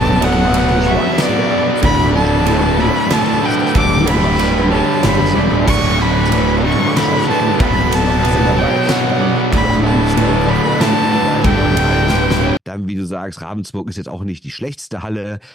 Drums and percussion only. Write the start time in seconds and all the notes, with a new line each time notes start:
0.22 ride
0.54 ride
1.18 snare, ride
1.83 kick, ride
2.46 ride
3.11 snare, ride
3.75 kick, ride
4.07 ride
4.39 ride
5.03 snare, ride
5.68 kick, crash
6.32 ride
6.97 snare, ride
7.60 kick, ride
7.92 ride
8.25 ride
8.89 snare, ride
9.53 kick, ride
10.17 ride
10.81 snare, ride
11.44 kick, ride
11.77 ride
12.09 snare
12.30 snare